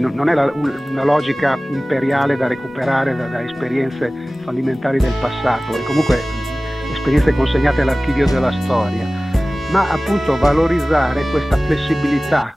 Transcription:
Already playing: A2 E3 A3 C#4 E4 A4
0.27 A3 C#4 E4 A4
0.64 D3 A3 B3 F#4 C#5
1.01 A3 B3 F#4
1.19 B3
1.36 D3 F#3 A3 B3 F#4
1.73 D3 A3 B3 D4 F#4 B4
2.09 A2 D3 A3 B3 F#4
2.46 A3 B3 D4 F#4
2.82 E2 B2 E3 B3 E4 F#4
3.19 E3 B3 E4 F#4
3.55 E3 B3 E4 F#4
3.91 E2 B2 E3 B3 E4 F#4
4.27 E3 F#3 B3 E4 F#4
4.63 E3 G#3 B3 E4 F#4
5.00 A1 A2 A3 C#4 E4 A4 C#5 E5, kick, crash, shaker
5.19 C#4 E4 A4
5.36 G#5, ride
5.55 C#4 E4 A4
5.72 A3 C#4 E4 F#4 A4 C#5, ride, shaker
5.91 shaker
6.09 A1 A2 A3 C#4 E4 A4, kick, snare, ride
6.27 C#4 E4 A4
6.44 E4, ride, shaker
6.63 C#4 E4 A4
6.81 A3 C#4 E4 A4 C#5, ride
7.17 B1 B2 F#3 B3 D4 F#4 B4 C#5, kick, ride, shaker
7.35 B3 D4 F#4 C#5
7.54 F#4, ride
7.71 B3 D4 F#4 C#5
7.89 B3 D4 E4 F#4 C#5, ride, shaker
8.08 shaker
8.26 F#2 B2 F#3 B3 D4 F#4 C#5, kick, snare, ride
8.43 B3 D4 F#4 C#5
8.61 D4, ride, shaker
8.80 B3 D4 F#4 C#5
8.98 B3 C#4 D4 F#4 C#5, ride
9.34 C#2 C#3 G3 A3 E4 A4 C#5 E5, kick, ride, shaker
9.52 G3 E4 A4
9.71 G4, ride
9.88 G3 E4 A4
10.06 G3 A3 E4 F#4 A4 E5, ride, shaker
10.25 shaker
10.43 C#2 C#3 G3 A3 E4 A4 E5, kick, snare, ride
10.61 E4 A4
10.79 E4, ride, shaker
10.97 G3 E4 A4
11.16 C#3 G3 A3 E4 A4 D5, ride
11.50 D2 D3 F#3 C#4 D4 F#4 A4 C#5, kick, ride, shaker
11.70 C#4 F#4 A4, shaker
11.88 A4, ride, shaker
12.05 C#4 F#4 A4, shaker
12.23 D3 C#4 F#4 G#4, ride, shaker
12.27 A4

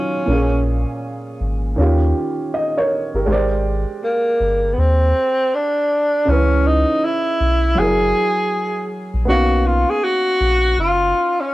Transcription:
Already playing: D#3 F#3 C#4 F4 G#4
0.26 A#1 A#2 A#3
0.30 C#4 G#4
1.41 G#1
1.76 D#2 D#3 C#4 F4
1.82 G4
2.54 D#5
2.77 A#4 C#5
3.14 G1 G4 A#4
3.26 G#1 G#3 G4 A#4
3.31 C5 D5
4.04 A#3
4.40 G1
4.74 B3
4.78 D#2 C4
5.54 D4
6.25 C#2 C#3 C#4
6.29 E3 B4
6.67 D#4
7.04 E4
7.41 B1
7.75 F#1 F#3 E4 G#4
7.79 G#4 A#4
9.14 A#1
9.25 B1 A#3 B3 C#4 F#4
9.30 D#4 F5
9.67 F4
9.90 G#4
10.04 F#4
10.41 A#1
10.78 F#1 F4
11.40 C#4

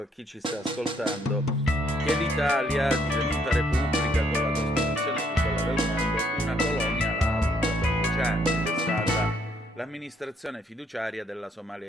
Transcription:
0.45 snare
0.65 snare
0.86 snare
1.06 snare
1.26 mid tom
1.48 mid tom
1.67 D2 D3 E5, kick, closed hi-hat
1.88 E4, closed hi-hat
2.00 F#4
2.08 A3 D5, snare, closed hi-hat
2.29 G#4 C#5, closed hi-hat
2.49 D5, closed hi-hat
2.69 D2 A2, closed hi-hat
2.91 E5, snare, closed hi-hat
3.10 E4 D5, closed hi-hat
3.21 F#4
3.31 D2 D3 E5, closed hi-hat
3.51 D3 E5, kick, closed hi-hat
3.72 D2 F#4, kick, snare, closed hi-hat
3.93 A3 D5, snare, closed hi-hat
4.14 D2 G#4 C#5, kick, closed hi-hat
4.34 B3 D5, closed hi-hat
4.55 A2, snare, closed hi-hat
4.76 E5, snare, closed hi-hat
4.96 F#4 D5, closed hi-hat
5.15 D3 E5, snare, closed hi-hat
5.35 A1 A2 E3 B3 C#4 F#4 E5, kick, closed hi-hat
5.56 C#4, closed hi-hat
5.77 E3 C#5, snare, closed hi-hat
5.97 G#4 B4, snare, closed hi-hat
6.17 B3 C#5, closed hi-hat
6.38 A1 E2, closed hi-hat
6.59 E5, snare, closed hi-hat
6.80 C#4 D5, closed hi-hat
7.00 A1 A2 E5, closed hi-hat
7.21 A2 E5, kick, closed hi-hat
7.42 A1 C#4, kick, closed hi-hat
7.63 E3 C#5, snare, closed hi-hat
7.83 A1 G#4 B4, kick, closed hi-hat
8.04 B3 C#5, closed hi-hat
8.24 E2, closed hi-hat
8.45 E5, snare, closed hi-hat
8.66 C#4 D5, closed hi-hat
8.77 snare
8.86 A2 E5, mid tom
8.98 floor tom
9.07 A1 A2 E3 B3 C#4 F#4 A4, snare, floor tom, crash

